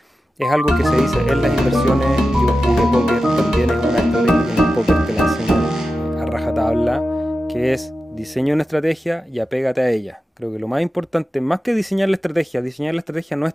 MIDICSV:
0, 0, Header, 1, 6, 480
1, 0, Start_track
1, 0, Key_signature, -3, "major"
1, 0, Tempo, 300752
1, 1092, Time_signature, 4, 2, 24, 8
1, 17237, End_track
2, 0, Start_track
2, 0, Title_t, "Celesta"
2, 0, Program_c, 0, 8
2, 666, Note_on_c, 0, 84, 90
2, 885, Note_off_c, 0, 84, 0
2, 909, Note_on_c, 0, 86, 89
2, 1126, Note_off_c, 0, 86, 0
2, 1139, Note_on_c, 0, 89, 102
2, 1236, Note_off_c, 0, 89, 0
2, 1370, Note_on_c, 0, 87, 90
2, 1799, Note_off_c, 0, 87, 0
2, 2082, Note_on_c, 0, 89, 92
2, 2737, Note_off_c, 0, 89, 0
2, 2793, Note_on_c, 0, 86, 88
2, 2896, Note_off_c, 0, 86, 0
2, 3026, Note_on_c, 0, 85, 92
2, 3254, Note_off_c, 0, 85, 0
2, 3273, Note_on_c, 0, 85, 83
2, 3742, Note_on_c, 0, 83, 88
2, 3755, Note_off_c, 0, 85, 0
2, 4405, Note_off_c, 0, 83, 0
2, 4449, Note_on_c, 0, 83, 90
2, 4672, Note_off_c, 0, 83, 0
2, 4692, Note_on_c, 0, 85, 85
2, 4930, Note_on_c, 0, 89, 93
2, 4937, Note_off_c, 0, 85, 0
2, 5038, Note_off_c, 0, 89, 0
2, 5174, Note_on_c, 0, 87, 91
2, 5617, Note_off_c, 0, 87, 0
2, 5903, Note_on_c, 0, 89, 88
2, 6589, Note_off_c, 0, 89, 0
2, 6608, Note_on_c, 0, 89, 83
2, 6715, Note_off_c, 0, 89, 0
2, 6827, Note_on_c, 0, 87, 98
2, 6829, Note_on_c, 0, 86, 92
2, 6839, Note_on_c, 0, 91, 92
2, 6988, Note_off_c, 0, 87, 0
2, 6989, Note_off_c, 0, 86, 0
2, 6995, Note_off_c, 0, 91, 0
2, 7311, Note_on_c, 0, 87, 82
2, 7323, Note_on_c, 0, 86, 90
2, 7323, Note_on_c, 0, 91, 81
2, 7470, Note_off_c, 0, 87, 0
2, 7477, Note_off_c, 0, 86, 0
2, 7477, Note_off_c, 0, 91, 0
2, 7809, Note_on_c, 0, 86, 83
2, 7811, Note_on_c, 0, 87, 84
2, 7811, Note_on_c, 0, 91, 85
2, 7960, Note_off_c, 0, 86, 0
2, 7962, Note_off_c, 0, 87, 0
2, 7962, Note_off_c, 0, 91, 0
2, 8295, Note_on_c, 0, 91, 88
2, 8299, Note_on_c, 0, 86, 90
2, 8305, Note_on_c, 0, 87, 84
2, 8444, Note_off_c, 0, 91, 0
2, 8446, Note_off_c, 0, 86, 0
2, 8450, Note_off_c, 0, 87, 0
2, 8772, Note_on_c, 0, 87, 72
2, 14941, Note_off_c, 0, 87, 0
2, 17237, End_track
3, 0, Start_track
3, 0, Title_t, "Grand piano"
3, 0, Program_c, 1, 0
3, 1324, Note_on_c, 1, 51, 73
3, 1324, Note_on_c, 1, 63, 67
3, 1524, Note_off_c, 1, 51, 0
3, 1524, Note_off_c, 1, 63, 0
3, 1563, Note_on_c, 1, 55, 58
3, 1567, Note_on_c, 1, 67, 58
3, 1763, Note_off_c, 1, 55, 0
3, 1765, Note_off_c, 1, 67, 0
3, 1808, Note_on_c, 1, 58, 61
3, 1819, Note_on_c, 1, 70, 67
3, 2203, Note_off_c, 1, 58, 0
3, 2209, Note_off_c, 1, 70, 0
3, 2280, Note_on_c, 1, 63, 76
3, 2292, Note_on_c, 1, 75, 68
3, 2678, Note_off_c, 1, 63, 0
3, 2685, Note_off_c, 1, 75, 0
3, 2751, Note_on_c, 1, 59, 66
3, 2751, Note_on_c, 1, 71, 66
3, 2956, Note_off_c, 1, 59, 0
3, 2956, Note_off_c, 1, 71, 0
3, 2994, Note_on_c, 1, 65, 69
3, 2996, Note_on_c, 1, 53, 70
3, 3394, Note_off_c, 1, 65, 0
3, 3396, Note_off_c, 1, 53, 0
3, 3479, Note_on_c, 1, 56, 55
3, 3492, Note_on_c, 1, 68, 58
3, 3877, Note_off_c, 1, 56, 0
3, 3885, Note_off_c, 1, 68, 0
3, 3961, Note_on_c, 1, 59, 64
3, 3963, Note_on_c, 1, 71, 57
3, 4161, Note_off_c, 1, 59, 0
3, 4162, Note_off_c, 1, 71, 0
3, 4202, Note_on_c, 1, 65, 71
3, 4218, Note_on_c, 1, 77, 73
3, 4598, Note_off_c, 1, 65, 0
3, 4608, Note_off_c, 1, 77, 0
3, 4681, Note_on_c, 1, 58, 71
3, 4689, Note_on_c, 1, 70, 69
3, 5077, Note_off_c, 1, 58, 0
3, 5082, Note_off_c, 1, 70, 0
3, 5156, Note_on_c, 1, 63, 75
3, 5157, Note_on_c, 1, 51, 73
3, 5357, Note_off_c, 1, 63, 0
3, 5358, Note_off_c, 1, 51, 0
3, 5410, Note_on_c, 1, 55, 57
3, 5421, Note_on_c, 1, 67, 57
3, 5605, Note_off_c, 1, 55, 0
3, 5612, Note_off_c, 1, 67, 0
3, 5643, Note_on_c, 1, 70, 61
3, 5644, Note_on_c, 1, 58, 65
3, 6037, Note_off_c, 1, 70, 0
3, 6038, Note_off_c, 1, 58, 0
3, 6124, Note_on_c, 1, 75, 75
3, 6127, Note_on_c, 1, 63, 74
3, 6518, Note_off_c, 1, 75, 0
3, 6519, Note_off_c, 1, 63, 0
3, 6601, Note_on_c, 1, 58, 66
3, 6603, Note_on_c, 1, 70, 64
3, 6799, Note_off_c, 1, 58, 0
3, 6801, Note_off_c, 1, 70, 0
3, 6841, Note_on_c, 1, 67, 90
3, 6842, Note_on_c, 1, 62, 82
3, 6846, Note_on_c, 1, 63, 93
3, 6996, Note_off_c, 1, 67, 0
3, 6997, Note_off_c, 1, 62, 0
3, 6999, Note_off_c, 1, 63, 0
3, 7321, Note_on_c, 1, 67, 81
3, 7327, Note_on_c, 1, 63, 80
3, 7330, Note_on_c, 1, 62, 72
3, 7476, Note_off_c, 1, 67, 0
3, 7479, Note_off_c, 1, 63, 0
3, 7481, Note_off_c, 1, 62, 0
3, 7811, Note_on_c, 1, 63, 80
3, 7811, Note_on_c, 1, 67, 83
3, 7814, Note_on_c, 1, 62, 84
3, 7961, Note_off_c, 1, 63, 0
3, 7962, Note_off_c, 1, 67, 0
3, 7963, Note_off_c, 1, 62, 0
3, 8282, Note_on_c, 1, 62, 84
3, 8290, Note_on_c, 1, 67, 91
3, 8291, Note_on_c, 1, 63, 86
3, 8436, Note_off_c, 1, 62, 0
3, 8441, Note_off_c, 1, 67, 0
3, 8442, Note_off_c, 1, 63, 0
3, 8744, Note_on_c, 1, 51, 82
3, 8758, Note_on_c, 1, 58, 67
3, 8759, Note_on_c, 1, 63, 69
3, 8766, Note_on_c, 1, 65, 75
3, 8774, Note_on_c, 1, 67, 90
3, 14927, Note_off_c, 1, 51, 0
3, 14933, Note_off_c, 1, 58, 0
3, 14934, Note_off_c, 1, 63, 0
3, 14937, Note_off_c, 1, 65, 0
3, 14941, Note_off_c, 1, 67, 0
3, 17237, End_track
4, 0, Start_track
4, 0, Title_t, "Trombone"
4, 0, Program_c, 2, 57
4, 1112, Note_on_c, 2, 65, 83
4, 1215, Note_off_c, 2, 65, 0
4, 1342, Note_on_c, 2, 63, 76
4, 1783, Note_off_c, 2, 63, 0
4, 2071, Note_on_c, 2, 65, 80
4, 2731, Note_off_c, 2, 65, 0
4, 2775, Note_on_c, 2, 62, 73
4, 2882, Note_off_c, 2, 62, 0
4, 3028, Note_on_c, 2, 61, 71
4, 3243, Note_off_c, 2, 61, 0
4, 3259, Note_on_c, 2, 61, 67
4, 3701, Note_off_c, 2, 61, 0
4, 3748, Note_on_c, 2, 59, 77
4, 4408, Note_off_c, 2, 59, 0
4, 4453, Note_on_c, 2, 59, 68
4, 4674, Note_off_c, 2, 59, 0
4, 4694, Note_on_c, 2, 61, 79
4, 4914, Note_off_c, 2, 61, 0
4, 4941, Note_on_c, 2, 65, 81
4, 5046, Note_off_c, 2, 65, 0
4, 5184, Note_on_c, 2, 63, 81
4, 5622, Note_off_c, 2, 63, 0
4, 5882, Note_on_c, 2, 65, 75
4, 6553, Note_off_c, 2, 65, 0
4, 6616, Note_on_c, 2, 65, 80
4, 6722, Note_off_c, 2, 65, 0
4, 6843, Note_on_c, 2, 63, 85
4, 6959, Note_off_c, 2, 63, 0
4, 7316, Note_on_c, 2, 63, 83
4, 7433, Note_off_c, 2, 63, 0
4, 7796, Note_on_c, 2, 63, 78
4, 7913, Note_off_c, 2, 63, 0
4, 8272, Note_on_c, 2, 63, 82
4, 8390, Note_off_c, 2, 63, 0
4, 8762, Note_on_c, 2, 63, 79
4, 13818, Note_off_c, 2, 63, 0
4, 17237, End_track
5, 0, Start_track
5, 0, Title_t, "Upright bass"
5, 0, Program_c, 3, 32
5, 1085, Note_on_c, 3, 39, 80
5, 1758, Note_off_c, 3, 39, 0
5, 1804, Note_on_c, 3, 34, 86
5, 2477, Note_off_c, 3, 34, 0
5, 2513, Note_on_c, 3, 37, 75
5, 3633, Note_off_c, 3, 37, 0
5, 3713, Note_on_c, 3, 37, 82
5, 4390, Note_off_c, 3, 37, 0
5, 4437, Note_on_c, 3, 39, 81
5, 5553, Note_off_c, 3, 39, 0
5, 5634, Note_on_c, 3, 39, 81
5, 6308, Note_off_c, 3, 39, 0
5, 6353, Note_on_c, 3, 39, 77
5, 6805, Note_off_c, 3, 39, 0
5, 6842, Note_on_c, 3, 39, 91
5, 7022, Note_off_c, 3, 39, 0
5, 7317, Note_on_c, 3, 39, 81
5, 7499, Note_off_c, 3, 39, 0
5, 7800, Note_on_c, 3, 39, 89
5, 7980, Note_off_c, 3, 39, 0
5, 8269, Note_on_c, 3, 39, 85
5, 8454, Note_off_c, 3, 39, 0
5, 8756, Note_on_c, 3, 39, 92
5, 14932, Note_off_c, 3, 39, 0
5, 17237, End_track
6, 0, Start_track
6, 0, Title_t, "Drums"
6, 1084, Note_on_c, 9, 75, 65
6, 1085, Note_on_c, 9, 60, 67
6, 1092, Note_on_c, 9, 63, 33
6, 1092, Note_on_c, 9, 65, 85
6, 1095, Note_on_c, 9, 74, 67
6, 1243, Note_off_c, 9, 75, 0
6, 1245, Note_off_c, 9, 60, 0
6, 1251, Note_off_c, 9, 63, 0
6, 1252, Note_off_c, 9, 65, 0
6, 1255, Note_off_c, 9, 74, 0
6, 1335, Note_on_c, 9, 63, 34
6, 1495, Note_off_c, 9, 63, 0
6, 1565, Note_on_c, 9, 73, 68
6, 1569, Note_on_c, 9, 65, 70
6, 1569, Note_on_c, 9, 66, 55
6, 1570, Note_on_c, 9, 63, 88
6, 1571, Note_on_c, 9, 60, 57
6, 1724, Note_off_c, 9, 73, 0
6, 1729, Note_off_c, 9, 65, 0
6, 1729, Note_off_c, 9, 66, 0
6, 1730, Note_off_c, 9, 63, 0
6, 1731, Note_off_c, 9, 60, 0
6, 1796, Note_on_c, 9, 73, 55
6, 1803, Note_on_c, 9, 65, 84
6, 1809, Note_on_c, 9, 75, 59
6, 1813, Note_on_c, 9, 63, 34
6, 1956, Note_off_c, 9, 73, 0
6, 1962, Note_off_c, 9, 65, 0
6, 1969, Note_off_c, 9, 75, 0
6, 1973, Note_off_c, 9, 63, 0
6, 2039, Note_on_c, 9, 74, 65
6, 2043, Note_on_c, 9, 63, 35
6, 2055, Note_on_c, 9, 60, 62
6, 2199, Note_off_c, 9, 74, 0
6, 2202, Note_off_c, 9, 63, 0
6, 2214, Note_off_c, 9, 60, 0
6, 2284, Note_on_c, 9, 65, 61
6, 2286, Note_on_c, 9, 63, 29
6, 2443, Note_off_c, 9, 65, 0
6, 2445, Note_off_c, 9, 63, 0
6, 2516, Note_on_c, 9, 65, 76
6, 2516, Note_on_c, 9, 66, 71
6, 2518, Note_on_c, 9, 73, 62
6, 2525, Note_on_c, 9, 60, 67
6, 2525, Note_on_c, 9, 61, 69
6, 2527, Note_on_c, 9, 63, 74
6, 2529, Note_on_c, 9, 75, 57
6, 2676, Note_off_c, 9, 65, 0
6, 2676, Note_off_c, 9, 66, 0
6, 2678, Note_off_c, 9, 73, 0
6, 2685, Note_off_c, 9, 60, 0
6, 2685, Note_off_c, 9, 61, 0
6, 2687, Note_off_c, 9, 63, 0
6, 2688, Note_off_c, 9, 75, 0
6, 2762, Note_on_c, 9, 63, 63
6, 2767, Note_on_c, 9, 73, 67
6, 2922, Note_off_c, 9, 63, 0
6, 2926, Note_off_c, 9, 73, 0
6, 2992, Note_on_c, 9, 65, 66
6, 2994, Note_on_c, 9, 74, 68
6, 2997, Note_on_c, 9, 60, 60
6, 3009, Note_on_c, 9, 63, 31
6, 3152, Note_off_c, 9, 65, 0
6, 3153, Note_off_c, 9, 74, 0
6, 3156, Note_off_c, 9, 60, 0
6, 3169, Note_off_c, 9, 63, 0
6, 3232, Note_on_c, 9, 65, 64
6, 3237, Note_on_c, 9, 63, 34
6, 3245, Note_on_c, 9, 60, 31
6, 3392, Note_off_c, 9, 65, 0
6, 3397, Note_off_c, 9, 63, 0
6, 3404, Note_off_c, 9, 60, 0
6, 3478, Note_on_c, 9, 73, 57
6, 3479, Note_on_c, 9, 75, 65
6, 3482, Note_on_c, 9, 63, 85
6, 3483, Note_on_c, 9, 65, 86
6, 3483, Note_on_c, 9, 66, 58
6, 3485, Note_on_c, 9, 60, 49
6, 3637, Note_off_c, 9, 73, 0
6, 3638, Note_off_c, 9, 75, 0
6, 3641, Note_off_c, 9, 63, 0
6, 3643, Note_off_c, 9, 65, 0
6, 3643, Note_off_c, 9, 66, 0
6, 3644, Note_off_c, 9, 60, 0
6, 3712, Note_on_c, 9, 73, 65
6, 3722, Note_on_c, 9, 63, 32
6, 3732, Note_on_c, 9, 60, 30
6, 3872, Note_off_c, 9, 73, 0
6, 3881, Note_off_c, 9, 63, 0
6, 3891, Note_off_c, 9, 60, 0
6, 3946, Note_on_c, 9, 74, 67
6, 3959, Note_on_c, 9, 60, 65
6, 3961, Note_on_c, 9, 65, 61
6, 3967, Note_on_c, 9, 63, 36
6, 4106, Note_off_c, 9, 74, 0
6, 4118, Note_off_c, 9, 60, 0
6, 4120, Note_off_c, 9, 65, 0
6, 4126, Note_off_c, 9, 63, 0
6, 4194, Note_on_c, 9, 63, 30
6, 4194, Note_on_c, 9, 75, 64
6, 4203, Note_on_c, 9, 65, 89
6, 4353, Note_off_c, 9, 63, 0
6, 4354, Note_off_c, 9, 75, 0
6, 4362, Note_off_c, 9, 65, 0
6, 4428, Note_on_c, 9, 60, 63
6, 4428, Note_on_c, 9, 61, 72
6, 4429, Note_on_c, 9, 66, 72
6, 4433, Note_on_c, 9, 63, 73
6, 4439, Note_on_c, 9, 73, 60
6, 4588, Note_off_c, 9, 60, 0
6, 4588, Note_off_c, 9, 61, 0
6, 4588, Note_off_c, 9, 66, 0
6, 4592, Note_off_c, 9, 63, 0
6, 4599, Note_off_c, 9, 73, 0
6, 4668, Note_on_c, 9, 60, 30
6, 4679, Note_on_c, 9, 73, 60
6, 4681, Note_on_c, 9, 63, 75
6, 4681, Note_on_c, 9, 65, 70
6, 4828, Note_off_c, 9, 60, 0
6, 4838, Note_off_c, 9, 73, 0
6, 4840, Note_off_c, 9, 63, 0
6, 4841, Note_off_c, 9, 65, 0
6, 4914, Note_on_c, 9, 75, 61
6, 4915, Note_on_c, 9, 60, 69
6, 4919, Note_on_c, 9, 63, 33
6, 4919, Note_on_c, 9, 74, 72
6, 4922, Note_on_c, 9, 65, 82
6, 5074, Note_off_c, 9, 60, 0
6, 5074, Note_off_c, 9, 75, 0
6, 5079, Note_off_c, 9, 63, 0
6, 5079, Note_off_c, 9, 74, 0
6, 5082, Note_off_c, 9, 65, 0
6, 5177, Note_on_c, 9, 63, 36
6, 5336, Note_off_c, 9, 63, 0
6, 5393, Note_on_c, 9, 60, 59
6, 5394, Note_on_c, 9, 73, 64
6, 5399, Note_on_c, 9, 65, 65
6, 5399, Note_on_c, 9, 66, 57
6, 5417, Note_on_c, 9, 63, 84
6, 5552, Note_off_c, 9, 60, 0
6, 5554, Note_off_c, 9, 73, 0
6, 5559, Note_off_c, 9, 65, 0
6, 5559, Note_off_c, 9, 66, 0
6, 5576, Note_off_c, 9, 63, 0
6, 5629, Note_on_c, 9, 73, 62
6, 5631, Note_on_c, 9, 75, 68
6, 5635, Note_on_c, 9, 65, 97
6, 5660, Note_on_c, 9, 63, 33
6, 5788, Note_off_c, 9, 73, 0
6, 5791, Note_off_c, 9, 75, 0
6, 5794, Note_off_c, 9, 65, 0
6, 5819, Note_off_c, 9, 63, 0
6, 5866, Note_on_c, 9, 74, 64
6, 5886, Note_on_c, 9, 60, 67
6, 5894, Note_on_c, 9, 63, 33
6, 6026, Note_off_c, 9, 74, 0
6, 6046, Note_off_c, 9, 60, 0
6, 6054, Note_off_c, 9, 63, 0
6, 6114, Note_on_c, 9, 65, 59
6, 6140, Note_on_c, 9, 63, 30
6, 6273, Note_off_c, 9, 65, 0
6, 6300, Note_off_c, 9, 63, 0
6, 6347, Note_on_c, 9, 60, 66
6, 6347, Note_on_c, 9, 61, 79
6, 6349, Note_on_c, 9, 73, 63
6, 6352, Note_on_c, 9, 65, 73
6, 6352, Note_on_c, 9, 66, 74
6, 6355, Note_on_c, 9, 75, 60
6, 6370, Note_on_c, 9, 63, 77
6, 6507, Note_off_c, 9, 60, 0
6, 6507, Note_off_c, 9, 61, 0
6, 6509, Note_off_c, 9, 73, 0
6, 6511, Note_off_c, 9, 65, 0
6, 6511, Note_off_c, 9, 66, 0
6, 6514, Note_off_c, 9, 75, 0
6, 6530, Note_off_c, 9, 63, 0
6, 6592, Note_on_c, 9, 73, 62
6, 6597, Note_on_c, 9, 63, 66
6, 6751, Note_off_c, 9, 73, 0
6, 6757, Note_off_c, 9, 63, 0
6, 6826, Note_on_c, 9, 65, 92
6, 6827, Note_on_c, 9, 75, 93
6, 6833, Note_on_c, 9, 74, 95
6, 6840, Note_on_c, 9, 61, 92
6, 6843, Note_on_c, 9, 64, 91
6, 6986, Note_off_c, 9, 65, 0
6, 6986, Note_off_c, 9, 75, 0
6, 6993, Note_off_c, 9, 74, 0
6, 6999, Note_off_c, 9, 61, 0
6, 7002, Note_off_c, 9, 64, 0
6, 7296, Note_on_c, 9, 61, 83
6, 7299, Note_on_c, 9, 75, 91
6, 7314, Note_on_c, 9, 65, 96
6, 7319, Note_on_c, 9, 64, 87
6, 7321, Note_on_c, 9, 74, 88
6, 7456, Note_off_c, 9, 61, 0
6, 7459, Note_off_c, 9, 75, 0
6, 7473, Note_off_c, 9, 65, 0
6, 7478, Note_off_c, 9, 64, 0
6, 7480, Note_off_c, 9, 74, 0
6, 7787, Note_on_c, 9, 75, 83
6, 7789, Note_on_c, 9, 74, 80
6, 7792, Note_on_c, 9, 65, 85
6, 7797, Note_on_c, 9, 61, 97
6, 7799, Note_on_c, 9, 64, 97
6, 7946, Note_off_c, 9, 75, 0
6, 7948, Note_off_c, 9, 74, 0
6, 7952, Note_off_c, 9, 65, 0
6, 7956, Note_off_c, 9, 61, 0
6, 7959, Note_off_c, 9, 64, 0
6, 8268, Note_on_c, 9, 75, 94
6, 8272, Note_on_c, 9, 74, 86
6, 8277, Note_on_c, 9, 64, 82
6, 8283, Note_on_c, 9, 65, 83
6, 8285, Note_on_c, 9, 61, 92
6, 8427, Note_off_c, 9, 75, 0
6, 8432, Note_off_c, 9, 74, 0
6, 8436, Note_off_c, 9, 64, 0
6, 8443, Note_off_c, 9, 65, 0
6, 8445, Note_off_c, 9, 61, 0
6, 8740, Note_on_c, 9, 75, 86
6, 8752, Note_on_c, 9, 64, 92
6, 8756, Note_on_c, 9, 61, 91
6, 8759, Note_on_c, 9, 74, 98
6, 8767, Note_on_c, 9, 66, 94
6, 8899, Note_off_c, 9, 75, 0
6, 8911, Note_off_c, 9, 64, 0
6, 8916, Note_off_c, 9, 61, 0
6, 8919, Note_off_c, 9, 74, 0
6, 8927, Note_off_c, 9, 66, 0
6, 17237, End_track
0, 0, End_of_file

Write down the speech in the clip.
Es algo que se dice en las inversiones. Yo jugué póker, también es una estrategia que en el póker te la enseñan eh, a rajatabla, que es diseña una estrategia y apégate a ella. Creo que lo más importante, más que diseñar la estrategia, diseñar la estrategia no es